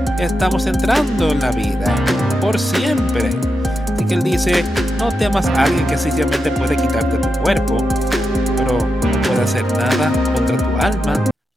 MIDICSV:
0, 0, Header, 1, 6, 480
1, 0, Start_track
1, 0, Tempo, 447761
1, 71, Time_signature, 4, 2, 24, 8
1, 12122, End_track
2, 0, Start_track
2, 0, Title_t, "Analog synth pad"
2, 0, Program_c, 0, 89
2, 5830, Note_on_c, 0, 65, 81
2, 5830, Note_on_c, 0, 72, 77
2, 5831, Note_on_c, 0, 77, 88
2, 7731, Note_off_c, 0, 65, 0
2, 7732, Note_off_c, 0, 77, 0
2, 7750, Note_on_c, 0, 56, 81
2, 7751, Note_on_c, 0, 67, 74
2, 9632, Note_off_c, 0, 72, 0
2, 9652, Note_off_c, 0, 56, 0
2, 9652, Note_off_c, 0, 67, 0
2, 9671, Note_on_c, 0, 60, 81
2, 9671, Note_on_c, 0, 70, 78
2, 9671, Note_on_c, 0, 75, 91
2, 11572, Note_off_c, 0, 60, 0
2, 11572, Note_off_c, 0, 70, 0
2, 11572, Note_off_c, 0, 75, 0
2, 11591, Note_on_c, 0, 56, 82
2, 11591, Note_on_c, 0, 67, 72
2, 11591, Note_on_c, 0, 72, 91
2, 12122, Note_off_c, 0, 56, 0
2, 12122, Note_off_c, 0, 67, 0
2, 12122, Note_off_c, 0, 72, 0
2, 12122, End_track
3, 0, Start_track
3, 0, Title_t, "Synth keys"
3, 0, Program_c, 1, 88
3, 72, Note_on_c, 1, 79, 107
3, 314, Note_on_c, 1, 56, 82
3, 549, Note_on_c, 1, 60, 81
3, 779, Note_off_c, 1, 79, 0
3, 792, Note_on_c, 1, 79, 84
3, 1017, Note_off_c, 1, 56, 0
3, 1030, Note_on_c, 1, 56, 90
3, 1256, Note_off_c, 1, 60, 0
3, 1269, Note_on_c, 1, 60, 82
3, 1501, Note_off_c, 1, 79, 0
3, 1514, Note_on_c, 1, 79, 100
3, 1737, Note_off_c, 1, 56, 0
3, 1750, Note_on_c, 1, 56, 77
3, 1990, Note_off_c, 1, 60, 0
3, 1991, Note_off_c, 1, 56, 0
3, 1992, Note_off_c, 1, 79, 0
3, 1992, Note_on_c, 1, 58, 95
3, 2231, Note_on_c, 1, 60, 81
3, 2478, Note_on_c, 1, 75, 97
3, 2696, Note_off_c, 1, 58, 0
3, 2709, Note_on_c, 1, 58, 76
3, 2939, Note_off_c, 1, 60, 0
3, 2952, Note_on_c, 1, 60, 95
3, 3176, Note_off_c, 1, 75, 0
3, 3189, Note_on_c, 1, 75, 92
3, 3416, Note_off_c, 1, 58, 0
3, 3429, Note_on_c, 1, 58, 86
3, 3659, Note_off_c, 1, 60, 0
3, 3672, Note_on_c, 1, 60, 74
3, 3909, Note_on_c, 1, 79, 99
3, 3910, Note_off_c, 1, 58, 0
3, 3910, Note_off_c, 1, 75, 0
3, 3912, Note_off_c, 1, 60, 0
3, 4155, Note_on_c, 1, 56, 84
3, 4389, Note_on_c, 1, 60, 87
3, 4618, Note_off_c, 1, 79, 0
3, 4631, Note_on_c, 1, 79, 88
3, 4858, Note_off_c, 1, 56, 0
3, 4871, Note_on_c, 1, 56, 91
3, 5100, Note_off_c, 1, 60, 0
3, 5113, Note_on_c, 1, 60, 77
3, 5342, Note_off_c, 1, 79, 0
3, 5354, Note_on_c, 1, 79, 104
3, 5577, Note_off_c, 1, 56, 0
3, 5590, Note_on_c, 1, 56, 77
3, 5823, Note_off_c, 1, 60, 0
3, 5831, Note_off_c, 1, 56, 0
3, 5833, Note_off_c, 1, 79, 0
3, 5836, Note_on_c, 1, 60, 97
3, 6074, Note_on_c, 1, 61, 79
3, 6311, Note_on_c, 1, 77, 94
3, 6539, Note_off_c, 1, 60, 0
3, 6552, Note_on_c, 1, 60, 80
3, 6782, Note_off_c, 1, 61, 0
3, 6795, Note_on_c, 1, 61, 94
3, 7019, Note_off_c, 1, 77, 0
3, 7032, Note_on_c, 1, 77, 100
3, 7256, Note_off_c, 1, 60, 0
3, 7268, Note_on_c, 1, 60, 85
3, 7497, Note_off_c, 1, 61, 0
3, 7510, Note_on_c, 1, 61, 84
3, 7750, Note_off_c, 1, 60, 0
3, 7750, Note_off_c, 1, 61, 0
3, 7752, Note_off_c, 1, 77, 0
3, 7752, Note_on_c, 1, 79, 107
3, 7995, Note_on_c, 1, 56, 80
3, 8229, Note_on_c, 1, 60, 82
3, 8459, Note_off_c, 1, 79, 0
3, 8472, Note_on_c, 1, 79, 86
3, 8697, Note_off_c, 1, 56, 0
3, 8710, Note_on_c, 1, 56, 91
3, 8936, Note_off_c, 1, 60, 0
3, 8949, Note_on_c, 1, 60, 80
3, 9181, Note_off_c, 1, 79, 0
3, 9193, Note_on_c, 1, 79, 97
3, 9417, Note_off_c, 1, 56, 0
3, 9430, Note_on_c, 1, 56, 81
3, 9670, Note_off_c, 1, 60, 0
3, 9671, Note_off_c, 1, 56, 0
3, 9672, Note_off_c, 1, 79, 0
3, 9672, Note_on_c, 1, 58, 97
3, 9912, Note_on_c, 1, 60, 77
3, 10158, Note_on_c, 1, 75, 97
3, 10376, Note_off_c, 1, 58, 0
3, 10389, Note_on_c, 1, 58, 77
3, 10619, Note_off_c, 1, 60, 0
3, 10632, Note_on_c, 1, 60, 95
3, 10856, Note_off_c, 1, 75, 0
3, 10869, Note_on_c, 1, 75, 91
3, 11096, Note_off_c, 1, 58, 0
3, 11109, Note_on_c, 1, 58, 88
3, 11339, Note_off_c, 1, 60, 0
3, 11352, Note_on_c, 1, 60, 78
3, 11588, Note_on_c, 1, 79, 101
3, 11590, Note_off_c, 1, 58, 0
3, 11590, Note_off_c, 1, 75, 0
3, 11591, Note_off_c, 1, 60, 0
3, 11834, Note_on_c, 1, 56, 84
3, 12069, Note_on_c, 1, 60, 91
3, 12122, Note_off_c, 1, 56, 0
3, 12122, Note_off_c, 1, 60, 0
3, 12122, Note_off_c, 1, 79, 0
3, 12122, End_track
4, 0, Start_track
4, 0, Title_t, "Analog polysynth"
4, 0, Program_c, 2, 90
4, 1991, Note_on_c, 2, 39, 99
4, 1991, Note_on_c, 2, 46, 99
4, 1991, Note_on_c, 2, 48, 103
4, 1991, Note_on_c, 2, 55, 110
4, 1991, Note_on_c, 2, 62, 110
4, 2447, Note_off_c, 2, 39, 0
4, 2447, Note_off_c, 2, 46, 0
4, 2447, Note_off_c, 2, 48, 0
4, 2447, Note_off_c, 2, 55, 0
4, 2447, Note_off_c, 2, 62, 0
4, 5831, Note_on_c, 2, 37, 104
4, 5831, Note_on_c, 2, 44, 104
4, 5831, Note_on_c, 2, 48, 99
4, 5831, Note_on_c, 2, 53, 109
4, 5831, Note_on_c, 2, 55, 99
4, 5831, Note_on_c, 2, 60, 109
4, 6287, Note_off_c, 2, 37, 0
4, 6287, Note_off_c, 2, 44, 0
4, 6287, Note_off_c, 2, 48, 0
4, 6287, Note_off_c, 2, 53, 0
4, 6287, Note_off_c, 2, 55, 0
4, 6287, Note_off_c, 2, 60, 0
4, 9671, Note_on_c, 2, 39, 99
4, 9671, Note_on_c, 2, 46, 99
4, 9671, Note_on_c, 2, 48, 102
4, 9671, Note_on_c, 2, 55, 102
4, 9671, Note_on_c, 2, 62, 107
4, 10127, Note_off_c, 2, 39, 0
4, 10127, Note_off_c, 2, 46, 0
4, 10127, Note_off_c, 2, 48, 0
4, 10127, Note_off_c, 2, 55, 0
4, 10127, Note_off_c, 2, 62, 0
4, 12122, End_track
5, 0, Start_track
5, 0, Title_t, "808-style bass"
5, 0, Program_c, 3, 38
5, 71, Note_on_c, 3, 32, 114
5, 417, Note_off_c, 3, 32, 0
5, 431, Note_on_c, 3, 32, 103
5, 777, Note_off_c, 3, 32, 0
5, 791, Note_on_c, 3, 32, 111
5, 1151, Note_on_c, 3, 31, 97
5, 1167, Note_off_c, 3, 32, 0
5, 1265, Note_off_c, 3, 31, 0
5, 1271, Note_on_c, 3, 32, 106
5, 1732, Note_off_c, 3, 32, 0
5, 1751, Note_on_c, 3, 32, 104
5, 1981, Note_off_c, 3, 32, 0
5, 1991, Note_on_c, 3, 36, 113
5, 2231, Note_on_c, 3, 55, 101
5, 2247, Note_off_c, 3, 36, 0
5, 2345, Note_off_c, 3, 55, 0
5, 2351, Note_on_c, 3, 43, 101
5, 3157, Note_off_c, 3, 43, 0
5, 3191, Note_on_c, 3, 36, 109
5, 3551, Note_on_c, 3, 48, 98
5, 3567, Note_off_c, 3, 36, 0
5, 3665, Note_off_c, 3, 48, 0
5, 3671, Note_on_c, 3, 36, 105
5, 3901, Note_off_c, 3, 36, 0
5, 3911, Note_on_c, 3, 32, 118
5, 4257, Note_off_c, 3, 32, 0
5, 4271, Note_on_c, 3, 44, 108
5, 4511, Note_on_c, 3, 51, 101
5, 4527, Note_off_c, 3, 44, 0
5, 4625, Note_off_c, 3, 51, 0
5, 4632, Note_on_c, 3, 32, 110
5, 4991, Note_on_c, 3, 39, 101
5, 5007, Note_off_c, 3, 32, 0
5, 5105, Note_off_c, 3, 39, 0
5, 5111, Note_on_c, 3, 32, 107
5, 5471, Note_on_c, 3, 44, 95
5, 5487, Note_off_c, 3, 32, 0
5, 5585, Note_off_c, 3, 44, 0
5, 5591, Note_on_c, 3, 32, 109
5, 5821, Note_off_c, 3, 32, 0
5, 5831, Note_on_c, 3, 37, 117
5, 6177, Note_off_c, 3, 37, 0
5, 6191, Note_on_c, 3, 37, 100
5, 6997, Note_off_c, 3, 37, 0
5, 7031, Note_on_c, 3, 37, 107
5, 7492, Note_off_c, 3, 37, 0
5, 7511, Note_on_c, 3, 37, 104
5, 7741, Note_off_c, 3, 37, 0
5, 7751, Note_on_c, 3, 32, 114
5, 8097, Note_off_c, 3, 32, 0
5, 8111, Note_on_c, 3, 32, 103
5, 8457, Note_off_c, 3, 32, 0
5, 8471, Note_on_c, 3, 32, 110
5, 8830, Note_on_c, 3, 31, 99
5, 8847, Note_off_c, 3, 32, 0
5, 8945, Note_off_c, 3, 31, 0
5, 8950, Note_on_c, 3, 32, 107
5, 9411, Note_off_c, 3, 32, 0
5, 9430, Note_on_c, 3, 32, 108
5, 9661, Note_off_c, 3, 32, 0
5, 9671, Note_on_c, 3, 36, 110
5, 9911, Note_on_c, 3, 55, 97
5, 9927, Note_off_c, 3, 36, 0
5, 10025, Note_off_c, 3, 55, 0
5, 10031, Note_on_c, 3, 43, 102
5, 10837, Note_off_c, 3, 43, 0
5, 10871, Note_on_c, 3, 36, 110
5, 11231, Note_on_c, 3, 48, 98
5, 11247, Note_off_c, 3, 36, 0
5, 11345, Note_off_c, 3, 48, 0
5, 11351, Note_on_c, 3, 36, 106
5, 11581, Note_off_c, 3, 36, 0
5, 11591, Note_on_c, 3, 32, 110
5, 11937, Note_off_c, 3, 32, 0
5, 11951, Note_on_c, 3, 44, 105
5, 12122, Note_off_c, 3, 44, 0
5, 12122, End_track
6, 0, Start_track
6, 0, Title_t, "Drums"
6, 70, Note_on_c, 9, 42, 81
6, 178, Note_off_c, 9, 42, 0
6, 190, Note_on_c, 9, 42, 62
6, 297, Note_off_c, 9, 42, 0
6, 311, Note_on_c, 9, 42, 90
6, 418, Note_off_c, 9, 42, 0
6, 430, Note_on_c, 9, 42, 62
6, 538, Note_off_c, 9, 42, 0
6, 550, Note_on_c, 9, 42, 84
6, 657, Note_off_c, 9, 42, 0
6, 671, Note_on_c, 9, 42, 51
6, 778, Note_off_c, 9, 42, 0
6, 791, Note_on_c, 9, 42, 70
6, 851, Note_off_c, 9, 42, 0
6, 851, Note_on_c, 9, 42, 60
6, 911, Note_off_c, 9, 42, 0
6, 911, Note_on_c, 9, 42, 51
6, 971, Note_off_c, 9, 42, 0
6, 971, Note_on_c, 9, 42, 42
6, 1024, Note_on_c, 9, 39, 96
6, 1030, Note_on_c, 9, 38, 122
6, 1031, Note_off_c, 9, 42, 0
6, 1031, Note_on_c, 9, 42, 85
6, 1131, Note_off_c, 9, 39, 0
6, 1137, Note_off_c, 9, 38, 0
6, 1138, Note_off_c, 9, 42, 0
6, 1150, Note_on_c, 9, 42, 63
6, 1257, Note_off_c, 9, 42, 0
6, 1272, Note_on_c, 9, 42, 58
6, 1379, Note_off_c, 9, 42, 0
6, 1391, Note_on_c, 9, 42, 80
6, 1499, Note_off_c, 9, 42, 0
6, 1511, Note_on_c, 9, 42, 87
6, 1618, Note_off_c, 9, 42, 0
6, 1631, Note_on_c, 9, 42, 68
6, 1739, Note_off_c, 9, 42, 0
6, 1752, Note_on_c, 9, 42, 66
6, 1860, Note_off_c, 9, 42, 0
6, 1990, Note_on_c, 9, 42, 83
6, 2097, Note_off_c, 9, 42, 0
6, 2110, Note_on_c, 9, 42, 63
6, 2217, Note_off_c, 9, 42, 0
6, 2224, Note_on_c, 9, 39, 77
6, 2230, Note_on_c, 9, 38, 99
6, 2231, Note_on_c, 9, 42, 84
6, 2331, Note_off_c, 9, 39, 0
6, 2338, Note_off_c, 9, 38, 0
6, 2338, Note_off_c, 9, 42, 0
6, 2351, Note_on_c, 9, 42, 65
6, 2458, Note_off_c, 9, 42, 0
6, 2470, Note_on_c, 9, 42, 80
6, 2577, Note_off_c, 9, 42, 0
6, 2591, Note_on_c, 9, 42, 52
6, 2698, Note_off_c, 9, 42, 0
6, 2711, Note_on_c, 9, 42, 71
6, 2771, Note_off_c, 9, 42, 0
6, 2771, Note_on_c, 9, 42, 62
6, 2831, Note_off_c, 9, 42, 0
6, 2831, Note_on_c, 9, 42, 52
6, 2891, Note_off_c, 9, 42, 0
6, 2891, Note_on_c, 9, 42, 43
6, 2944, Note_on_c, 9, 39, 94
6, 2950, Note_on_c, 9, 38, 119
6, 2951, Note_off_c, 9, 42, 0
6, 2951, Note_on_c, 9, 42, 83
6, 3051, Note_off_c, 9, 39, 0
6, 3057, Note_off_c, 9, 38, 0
6, 3058, Note_off_c, 9, 42, 0
6, 3070, Note_on_c, 9, 42, 63
6, 3178, Note_off_c, 9, 42, 0
6, 3192, Note_on_c, 9, 42, 58
6, 3299, Note_off_c, 9, 42, 0
6, 3312, Note_on_c, 9, 42, 82
6, 3419, Note_off_c, 9, 42, 0
6, 3431, Note_on_c, 9, 42, 89
6, 3538, Note_off_c, 9, 42, 0
6, 3552, Note_on_c, 9, 42, 67
6, 3659, Note_off_c, 9, 42, 0
6, 3672, Note_on_c, 9, 42, 67
6, 3780, Note_off_c, 9, 42, 0
6, 3910, Note_on_c, 9, 42, 82
6, 4018, Note_off_c, 9, 42, 0
6, 4030, Note_on_c, 9, 42, 63
6, 4137, Note_off_c, 9, 42, 0
6, 4151, Note_on_c, 9, 42, 90
6, 4258, Note_off_c, 9, 42, 0
6, 4271, Note_on_c, 9, 42, 64
6, 4378, Note_off_c, 9, 42, 0
6, 4390, Note_on_c, 9, 42, 81
6, 4497, Note_off_c, 9, 42, 0
6, 4511, Note_on_c, 9, 42, 53
6, 4618, Note_off_c, 9, 42, 0
6, 4631, Note_on_c, 9, 42, 43
6, 4631, Note_on_c, 9, 46, 74
6, 4691, Note_off_c, 9, 42, 0
6, 4691, Note_on_c, 9, 42, 52
6, 4738, Note_off_c, 9, 46, 0
6, 4751, Note_off_c, 9, 42, 0
6, 4751, Note_on_c, 9, 42, 63
6, 4811, Note_off_c, 9, 42, 0
6, 4811, Note_on_c, 9, 42, 75
6, 4864, Note_on_c, 9, 39, 99
6, 4871, Note_on_c, 9, 38, 120
6, 4872, Note_off_c, 9, 42, 0
6, 4872, Note_on_c, 9, 42, 83
6, 4972, Note_off_c, 9, 39, 0
6, 4978, Note_off_c, 9, 38, 0
6, 4979, Note_off_c, 9, 42, 0
6, 4991, Note_on_c, 9, 42, 62
6, 5098, Note_off_c, 9, 42, 0
6, 5104, Note_on_c, 9, 39, 73
6, 5111, Note_on_c, 9, 38, 97
6, 5112, Note_on_c, 9, 42, 57
6, 5212, Note_off_c, 9, 39, 0
6, 5218, Note_off_c, 9, 38, 0
6, 5220, Note_off_c, 9, 42, 0
6, 5232, Note_on_c, 9, 42, 85
6, 5339, Note_off_c, 9, 42, 0
6, 5352, Note_on_c, 9, 42, 88
6, 5459, Note_off_c, 9, 42, 0
6, 5472, Note_on_c, 9, 42, 65
6, 5579, Note_off_c, 9, 42, 0
6, 5591, Note_on_c, 9, 42, 41
6, 5699, Note_off_c, 9, 42, 0
6, 5712, Note_on_c, 9, 42, 67
6, 5819, Note_off_c, 9, 42, 0
6, 5831, Note_on_c, 9, 42, 84
6, 5938, Note_off_c, 9, 42, 0
6, 5950, Note_on_c, 9, 42, 62
6, 6057, Note_off_c, 9, 42, 0
6, 6065, Note_on_c, 9, 39, 76
6, 6071, Note_on_c, 9, 38, 94
6, 6072, Note_on_c, 9, 42, 86
6, 6172, Note_off_c, 9, 39, 0
6, 6178, Note_off_c, 9, 38, 0
6, 6179, Note_off_c, 9, 42, 0
6, 6192, Note_on_c, 9, 42, 62
6, 6299, Note_off_c, 9, 42, 0
6, 6310, Note_on_c, 9, 42, 82
6, 6418, Note_off_c, 9, 42, 0
6, 6431, Note_on_c, 9, 42, 52
6, 6538, Note_off_c, 9, 42, 0
6, 6551, Note_on_c, 9, 42, 71
6, 6611, Note_off_c, 9, 42, 0
6, 6611, Note_on_c, 9, 42, 58
6, 6671, Note_off_c, 9, 42, 0
6, 6671, Note_on_c, 9, 42, 51
6, 6732, Note_off_c, 9, 42, 0
6, 6732, Note_on_c, 9, 42, 41
6, 6784, Note_on_c, 9, 39, 97
6, 6791, Note_on_c, 9, 38, 125
6, 6792, Note_off_c, 9, 42, 0
6, 6792, Note_on_c, 9, 42, 82
6, 6892, Note_off_c, 9, 39, 0
6, 6898, Note_off_c, 9, 38, 0
6, 6899, Note_off_c, 9, 42, 0
6, 6911, Note_on_c, 9, 42, 62
6, 7018, Note_off_c, 9, 42, 0
6, 7032, Note_on_c, 9, 42, 59
6, 7140, Note_off_c, 9, 42, 0
6, 7152, Note_on_c, 9, 42, 83
6, 7260, Note_off_c, 9, 42, 0
6, 7272, Note_on_c, 9, 42, 91
6, 7379, Note_off_c, 9, 42, 0
6, 7392, Note_on_c, 9, 42, 68
6, 7499, Note_off_c, 9, 42, 0
6, 7513, Note_on_c, 9, 42, 66
6, 7620, Note_off_c, 9, 42, 0
6, 7751, Note_on_c, 9, 42, 84
6, 7858, Note_off_c, 9, 42, 0
6, 7870, Note_on_c, 9, 42, 63
6, 7977, Note_off_c, 9, 42, 0
6, 7991, Note_on_c, 9, 42, 87
6, 8099, Note_off_c, 9, 42, 0
6, 8111, Note_on_c, 9, 42, 64
6, 8218, Note_off_c, 9, 42, 0
6, 8230, Note_on_c, 9, 42, 80
6, 8338, Note_off_c, 9, 42, 0
6, 8351, Note_on_c, 9, 42, 52
6, 8458, Note_off_c, 9, 42, 0
6, 8471, Note_on_c, 9, 42, 70
6, 8531, Note_off_c, 9, 42, 0
6, 8531, Note_on_c, 9, 42, 63
6, 8591, Note_off_c, 9, 42, 0
6, 8591, Note_on_c, 9, 42, 53
6, 8651, Note_off_c, 9, 42, 0
6, 8651, Note_on_c, 9, 42, 43
6, 8704, Note_on_c, 9, 39, 96
6, 8711, Note_on_c, 9, 38, 121
6, 8712, Note_off_c, 9, 42, 0
6, 8712, Note_on_c, 9, 42, 84
6, 8811, Note_off_c, 9, 39, 0
6, 8818, Note_off_c, 9, 38, 0
6, 8819, Note_off_c, 9, 42, 0
6, 8831, Note_on_c, 9, 42, 64
6, 8938, Note_off_c, 9, 42, 0
6, 8952, Note_on_c, 9, 42, 57
6, 9059, Note_off_c, 9, 42, 0
6, 9072, Note_on_c, 9, 42, 83
6, 9179, Note_off_c, 9, 42, 0
6, 9192, Note_on_c, 9, 42, 88
6, 9299, Note_off_c, 9, 42, 0
6, 9312, Note_on_c, 9, 42, 67
6, 9419, Note_off_c, 9, 42, 0
6, 9433, Note_on_c, 9, 42, 66
6, 9540, Note_off_c, 9, 42, 0
6, 9671, Note_on_c, 9, 42, 84
6, 9778, Note_off_c, 9, 42, 0
6, 9790, Note_on_c, 9, 42, 62
6, 9897, Note_off_c, 9, 42, 0
6, 9905, Note_on_c, 9, 39, 76
6, 9911, Note_on_c, 9, 38, 102
6, 9912, Note_on_c, 9, 42, 88
6, 10012, Note_off_c, 9, 39, 0
6, 10018, Note_off_c, 9, 38, 0
6, 10019, Note_off_c, 9, 42, 0
6, 10031, Note_on_c, 9, 42, 64
6, 10138, Note_off_c, 9, 42, 0
6, 10150, Note_on_c, 9, 42, 83
6, 10258, Note_off_c, 9, 42, 0
6, 10271, Note_on_c, 9, 42, 51
6, 10378, Note_off_c, 9, 42, 0
6, 10391, Note_on_c, 9, 42, 70
6, 10451, Note_off_c, 9, 42, 0
6, 10451, Note_on_c, 9, 42, 60
6, 10511, Note_off_c, 9, 42, 0
6, 10511, Note_on_c, 9, 42, 50
6, 10571, Note_off_c, 9, 42, 0
6, 10571, Note_on_c, 9, 42, 42
6, 10624, Note_on_c, 9, 39, 96
6, 10631, Note_on_c, 9, 38, 116
6, 10632, Note_off_c, 9, 42, 0
6, 10632, Note_on_c, 9, 42, 85
6, 10731, Note_off_c, 9, 39, 0
6, 10738, Note_off_c, 9, 38, 0
6, 10739, Note_off_c, 9, 42, 0
6, 10751, Note_on_c, 9, 42, 64
6, 10858, Note_off_c, 9, 42, 0
6, 10872, Note_on_c, 9, 42, 57
6, 10979, Note_off_c, 9, 42, 0
6, 10992, Note_on_c, 9, 42, 81
6, 11099, Note_off_c, 9, 42, 0
6, 11112, Note_on_c, 9, 42, 90
6, 11219, Note_off_c, 9, 42, 0
6, 11232, Note_on_c, 9, 42, 67
6, 11339, Note_off_c, 9, 42, 0
6, 11353, Note_on_c, 9, 42, 66
6, 11460, Note_off_c, 9, 42, 0
6, 11590, Note_on_c, 9, 42, 82
6, 11698, Note_off_c, 9, 42, 0
6, 11710, Note_on_c, 9, 42, 61
6, 11817, Note_off_c, 9, 42, 0
6, 11831, Note_on_c, 9, 42, 87
6, 11938, Note_off_c, 9, 42, 0
6, 11951, Note_on_c, 9, 42, 62
6, 12058, Note_off_c, 9, 42, 0
6, 12070, Note_on_c, 9, 42, 82
6, 12122, Note_off_c, 9, 42, 0
6, 12122, End_track
0, 0, End_of_file